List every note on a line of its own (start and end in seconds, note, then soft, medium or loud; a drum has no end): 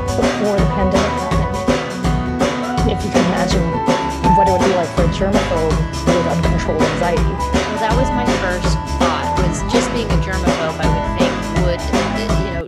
0.06 0.20 G#2 medium
0.06 0.20 A3 soft
0.06 0.20 B3 medium
0.06 0.21 F#4 medium
0.06 0.21 C#5 medium
0.06 closed hi-hat medium
0.20 0.43 B2 medium
0.20 0.55 B2 medium
0.20 0.43 D#3 medium
0.20 0.43 A3 medium
0.20 0.43 B3 medium
0.20 0.41 F#4 medium
0.20 0.43 D#5 medium
0.20 snare loud
0.20 closed hi-hat medium
0.43 0.57 A3 medium
0.43 0.57 B3 soft
0.43 0.57 F#4 medium
0.43 closed hi-hat medium
0.57 0.79 B1 medium
0.57 0.79 B2 medium
0.57 0.80 D#3 medium
0.57 0.80 A3 medium
0.57 0.79 B3 loud
0.57 0.78 F#4 medium
0.57 0.70 C#5 loud
0.57 kick loud
0.57 closed hi-hat medium
0.71 0.82 B4 medium
0.79 0.94 D#2 medium
0.79 0.93 A3 soft
0.79 0.93 B3 soft
0.79 0.93 F#4 medium
0.79 0.94 C#5 medium
0.93 1.28 D#2 medium
0.93 1.16 B2 medium
0.93 1.16 D#3 medium
0.93 1.16 A3 medium
0.93 1.16 B3 medium
0.93 1.15 F#4 medium
0.93 1.06 C#5 medium
0.93 snare loud
0.93 closed hi-hat medium
1.07 1.18 B4 medium
1.16 1.30 A3 soft
1.16 1.31 B3 soft
1.16 1.31 F#4 medium
1.16 1.30 C#5 medium
1.16 closed hi-hat medium
1.30 1.52 F#2 loud
1.30 1.53 D#3 medium
1.30 1.53 A3 medium
1.30 1.52 B3 medium
1.30 1.50 F#4 medium
1.30 1.42 C#5 loud
1.30 kick loud
1.30 closed hi-hat medium
1.43 1.54 B4 medium
1.52 1.67 G#2 medium
1.52 1.66 A3 soft
1.52 1.67 B3 soft
1.52 1.67 F#4 soft
1.52 1.68 C#5 medium
1.52 closed hi-hat medium
1.67 1.89 B2 medium
1.67 2.02 B2 loud
1.67 1.90 D#3 medium
1.67 1.90 A3 medium
1.67 1.89 B3 medium
1.67 1.88 F#4 medium
1.67 1.89 B4 loud
1.67 snare loud
1.67 closed hi-hat medium
1.89 2.03 A3 soft
1.89 2.03 B3 soft
1.89 2.03 F#4 medium
1.89 closed hi-hat medium
2.03 2.25 B1 loud
2.03 2.26 B2 loud
2.03 2.26 D#3 loud
2.03 2.26 A3 loud
2.03 2.25 B3 loud
2.03 2.24 F#4 loud
2.03 kick loud
2.03 closed hi-hat medium
2.25 2.40 D#2 medium
2.25 2.39 A3 medium
2.25 2.39 B3 medium
2.25 2.40 F#4 medium
2.39 2.75 D#2 medium
2.39 2.62 B2 medium
2.39 2.62 D#3 loud
2.39 2.63 A3 loud
2.39 2.62 B3 loud
2.39 2.61 F#4 loud
2.39 snare loud
2.39 closed hi-hat medium
2.62 2.76 A3 soft
2.62 2.77 B3 soft
2.62 2.77 F#4 medium
2.62 3.34 F#5 loud
2.62 closed hi-hat medium
2.76 2.98 F#2 loud
2.76 2.99 D#3 medium
2.76 3.00 A3 medium
2.76 2.99 B3 medium
2.76 2.97 F#4 medium
2.76 kick loud
2.76 closed hi-hat medium
2.99 3.13 G#2 medium
2.99 3.13 A3 soft
2.99 3.13 B3 soft
2.99 3.13 F#4 medium
2.99 closed hi-hat medium
3.13 3.48 G#1 loud
3.13 3.36 B2 medium
3.13 3.36 D#3 medium
3.13 3.36 A3 medium
3.13 3.35 B3 loud
3.13 3.33 F#4 loud
3.13 snare loud
3.13 closed hi-hat medium
3.35 3.50 A3 soft
3.35 3.50 B3 medium
3.35 3.50 F#4 medium
3.35 3.50 C#5 medium
3.35 closed hi-hat medium
3.49 3.71 A1 loud
3.49 3.72 A2 medium
3.49 3.72 E3 medium
3.49 3.73 G3 loud
3.49 3.72 C#4 loud
3.49 3.71 E4 medium
3.49 3.72 B4 medium
3.49 kick loud
3.49 closed hi-hat medium
3.72 3.86 C#2 medium
3.72 3.86 G3 soft
3.72 3.86 C#4 soft
3.72 3.86 E4 soft
3.72 4.08 A4 medium
3.86 4.21 C#2 medium
3.86 4.09 A2 medium
3.86 4.09 E3 medium
3.86 4.08 G3 medium
3.86 4.07 C#4 medium
3.86 4.06 E4 loud
3.86 snare loud
3.86 closed hi-hat medium
4.07 4.21 G3 medium
4.07 4.22 C#4 medium
4.07 4.23 E4 medium
4.07 closed hi-hat medium
4.21 4.45 E2 loud
4.21 4.45 E3 medium
4.21 4.45 G3 medium
4.21 4.45 C#4 medium
4.21 4.43 E4 medium
4.21 4.45 A5 loud
4.21 kick loud
4.21 closed hi-hat medium
4.45 4.60 F#2 medium
4.45 4.58 G3 soft
4.45 4.58 C#4 soft
4.45 4.59 E4 medium
4.45 4.60 F#5 medium
4.45 closed hi-hat medium
4.58 4.81 A2 medium
4.58 4.94 A2 loud
4.58 4.82 E3 medium
4.58 4.82 G3 loud
4.58 4.82 C#4 medium
4.58 4.80 E4 medium
4.58 4.83 E5 medium
4.58 snare loud
4.58 closed hi-hat medium
4.81 4.97 G3 soft
4.81 4.97 C#4 medium
4.81 4.96 E4 medium
4.81 4.97 C#5 medium
4.81 closed hi-hat medium
4.96 5.18 E1 loud
4.96 5.19 E2 medium
4.96 5.19 B2 medium
4.96 5.19 E3 medium
4.96 5.19 G#3 medium
4.96 5.18 D4 medium
4.96 5.17 E4 loud
4.96 5.20 B4 medium
4.96 kick loud
4.96 closed hi-hat medium
5.18 5.33 G#1 loud
5.18 5.32 E3 soft
5.18 5.32 G#3 soft
5.18 5.33 D4 soft
5.18 5.33 E4 soft
5.18 5.34 G#4 medium
5.32 5.68 G#1 medium
5.32 5.55 E2 medium
5.32 5.55 B2 loud
5.32 5.56 E3 medium
5.32 5.55 G#3 medium
5.32 5.54 D4 loud
5.32 5.53 E4 medium
5.32 5.55 F#4 medium
5.32 snare loud
5.32 closed hi-hat medium
5.54 5.68 E3 soft
5.54 5.68 G#3 medium
5.54 5.69 D4 medium
5.54 5.70 E4 medium
5.54 5.91 E4 medium
5.54 closed hi-hat medium
5.69 5.91 B1 medium
5.69 5.92 E3 medium
5.69 5.92 G#3 medium
5.69 5.91 D4 medium
5.69 5.91 E4 medium
5.69 kick loud
5.69 closed hi-hat medium
5.92 6.06 C#2 medium
5.92 6.06 E3 soft
5.92 6.06 G#3 soft
5.92 6.06 D4 soft
5.92 6.06 E4 soft
5.92 closed hi-hat medium
6.06 6.29 E2 medium
6.06 6.41 E2 loud
6.06 6.29 B2 medium
6.06 6.29 E3 loud
6.06 6.28 G#3 medium
6.06 6.27 D4 medium
6.06 6.26 E4 loud
6.06 snare loud
6.06 closed hi-hat medium
6.28 6.42 E3 soft
6.28 6.43 G#3 medium
6.28 6.43 D4 medium
6.28 6.43 E4 medium
6.28 closed hi-hat medium
6.43 6.64 E1 loud
6.43 6.65 E2 medium
6.43 6.65 B2 medium
6.43 6.65 E3 medium
6.43 6.64 G#3 medium
6.43 6.64 D4 loud
6.43 6.65 E4 medium
6.43 6.63 E4 medium
6.43 kick loud
6.43 closed hi-hat medium
6.64 6.79 G#1 medium
6.64 6.78 E3 soft
6.64 6.79 G#3 soft
6.64 6.79 D4 soft
6.64 6.79 E4 soft
6.64 6.79 G4 medium
6.79 7.14 G#1 medium
6.79 7.02 E2 medium
6.79 7.02 B2 medium
6.79 7.02 E3 medium
6.79 7.02 G#3 medium
6.79 7.01 D4 loud
6.79 7.00 E4 medium
6.79 7.15 B4 medium
6.79 snare loud
6.79 closed hi-hat medium
7.01 7.14 E3 soft
7.01 7.15 G#3 soft
7.01 7.16 D4 medium
7.01 7.16 E4 medium
7.01 closed hi-hat medium
7.15 7.38 B1 medium
7.15 7.38 E3 medium
7.15 7.38 G#3 medium
7.15 7.38 D4 medium
7.15 7.36 E4 medium
7.15 7.38 G4 medium
7.15 kick loud
7.15 closed hi-hat medium
7.38 7.53 C#2 medium
7.38 7.52 E3 soft
7.38 7.52 G#3 soft
7.38 7.53 D4 medium
7.38 7.53 E4 medium
7.38 7.52 B4 medium
7.38 closed hi-hat medium
7.53 7.75 E2 medium
7.53 7.87 E2 medium
7.53 7.75 B2 medium
7.53 7.75 E3 medium
7.53 7.74 G#3 medium
7.53 7.74 D4 medium
7.53 7.75 E4 medium
7.53 7.72 E4 medium
7.53 snare loud
7.53 closed hi-hat medium
7.74 7.89 E3 soft
7.74 7.89 G#3 soft
7.74 7.88 D4 medium
7.74 7.89 D4 medium
7.74 7.89 E4 medium
7.74 closed hi-hat medium
7.89 8.11 E1 medium
7.89 8.12 E2 medium
7.89 8.12 B2 medium
7.89 8.12 E3 medium
7.89 8.12 G#3 loud
7.89 8.96 D4 loud
7.89 8.11 D4 loud
7.89 8.10 E4 medium
7.89 kick loud
7.89 closed hi-hat medium
8.11 8.26 G#1 loud
8.11 8.25 E3 soft
8.11 8.25 G#3 soft
8.11 8.26 D4 soft
8.11 8.26 E4 medium
8.25 8.61 G#1 loud
8.25 8.48 E2 medium
8.25 8.48 B2 medium
8.25 8.49 E3 medium
8.25 8.48 G#3 medium
8.25 8.48 D4 medium
8.25 8.47 E4 medium
8.25 snare loud
8.25 closed hi-hat medium
8.48 8.62 E3 medium
8.48 8.62 G#3 medium
8.48 8.63 D4 medium
8.48 8.63 E4 medium
8.48 closed hi-hat medium
8.63 8.84 B1 medium
8.63 8.85 E3 medium
8.63 8.85 G#3 medium
8.63 8.84 D4 medium
8.63 8.84 E4 medium
8.63 kick loud
8.63 closed hi-hat medium
8.85 8.99 C#2 medium
8.85 8.99 E3 medium
8.85 9.00 G#3 medium
8.85 9.00 D4 medium
8.85 9.00 E4 medium
8.85 closed hi-hat medium
8.99 9.22 E2 medium
8.99 9.34 E2 medium
8.99 9.22 B2 medium
8.99 9.22 E3 medium
8.99 9.22 G#3 medium
8.99 9.21 D4 loud
8.99 9.21 E4 loud
8.99 snare loud
8.99 closed hi-hat medium
9.22 9.35 E3 soft
9.22 9.35 G#3 soft
9.22 9.36 D4 loud
9.22 9.36 D4 medium
9.22 9.36 E4 medium
9.22 closed hi-hat medium
9.35 9.58 E1 loud
9.35 9.58 E2 medium
9.35 9.58 B2 medium
9.35 9.58 E3 medium
9.35 9.59 G#3 loud
9.35 9.58 D4 medium
9.35 9.58 E4 medium
9.35 9.57 E4 loud
9.35 kick loud
9.35 closed hi-hat medium
9.58 9.73 G#1 medium
9.58 9.72 E3 soft
9.58 9.72 G#3 soft
9.58 9.72 D4 soft
9.58 9.73 E4 medium
9.58 9.73 G4 medium
9.72 10.07 G#1 medium
9.72 9.95 E2 medium
9.72 9.95 B2 medium
9.72 9.95 E3 medium
9.72 9.95 G#3 medium
9.72 9.94 D4 medium
9.72 9.94 E4 medium
9.72 10.44 B4 medium
9.72 snare loud
9.72 closed hi-hat medium
9.95 10.07 E3 soft
9.95 10.08 G#3 soft
9.95 10.09 D4 medium
9.95 10.09 E4 medium
9.95 closed hi-hat medium
10.09 10.31 B1 loud
10.09 10.31 E3 medium
10.09 10.32 G#3 medium
10.09 10.31 D4 medium
10.09 10.30 E4 medium
10.09 kick loud
10.09 closed hi-hat medium
10.31 10.45 C#2 medium
10.31 10.45 E3 soft
10.31 10.45 G#3 medium
10.31 10.45 D4 medium
10.31 10.46 E4 medium
10.31 closed hi-hat medium
10.45 10.68 E2 medium
10.45 10.81 E2 loud
10.45 10.68 B2 medium
10.45 10.68 E3 medium
10.45 10.68 G#3 medium
10.45 10.67 D4 medium
10.45 10.67 E4 medium
10.45 10.68 G4 medium
10.45 snare loud
10.45 closed hi-hat medium
10.68 10.81 E3 soft
10.68 10.82 G#3 medium
10.68 10.82 D4 medium
10.68 10.83 E4 medium
10.68 10.82 E4 medium
10.68 closed hi-hat medium
10.82 11.04 E1 loud
10.82 11.05 E2 medium
10.82 11.05 B2 medium
10.82 11.05 E3 medium
10.82 11.05 G#3 medium
10.82 11.04 D4 medium
10.82 11.04 D4 loud
10.82 11.03 E4 medium
10.82 kick loud
10.82 closed hi-hat medium
11.04 11.19 G#1 medium
11.04 11.19 E3 soft
11.04 11.19 G#3 soft
11.04 11.20 D4 soft
11.04 11.40 E4 medium
11.04 11.19 E4 medium
11.19 11.53 G#1 medium
11.19 11.42 E2 medium
11.19 11.42 B2 medium
11.19 11.42 E3 medium
11.19 11.42 G#3 medium
11.19 11.41 D4 medium
11.19 11.40 E4 medium
11.19 snare loud
11.19 closed hi-hat medium
11.41 11.54 E3 medium
11.41 11.55 G#3 medium
11.41 11.56 D4 medium
11.41 11.56 E4 medium
11.41 closed hi-hat medium
11.55 11.77 B1 loud
11.55 11.78 E3 medium
11.55 11.78 G#3 medium
11.55 11.78 D4 medium
11.55 11.77 E4 medium
11.55 11.77 E5 loud
11.55 kick loud
11.55 closed hi-hat medium
11.77 11.92 C#2 medium
11.77 11.92 G#3 soft
11.77 11.93 D4 medium
11.77 11.93 E4 medium
11.77 12.13 G5 medium
11.77 closed hi-hat medium
11.81 11.92 E3 soft
11.93 12.27 G#1 loud
11.93 12.15 E2 medium
11.93 12.15 B2 medium
11.93 12.15 E3 medium
11.93 12.15 G#3 medium
11.93 12.14 D4 medium
11.93 12.13 E4 medium
11.93 snare loud
11.93 closed hi-hat medium
12.14 12.27 E3 soft
12.14 12.28 G#3 soft
12.14 12.29 D4 medium
12.14 12.28 E4 medium
12.14 12.27 E5 loud
12.14 closed hi-hat medium
12.28 12.50 A1 medium
12.28 12.51 A2 medium
12.28 12.51 E3 medium
12.28 12.51 G3 loud
12.28 12.51 C#4 medium
12.28 12.50 E4 loud
12.28 12.61 E5 loud
12.28 kick loud
12.28 closed hi-hat medium
12.51 12.61 C#2 medium
12.51 12.61 G3 soft
12.51 12.61 C#4 soft
12.51 12.61 E4 soft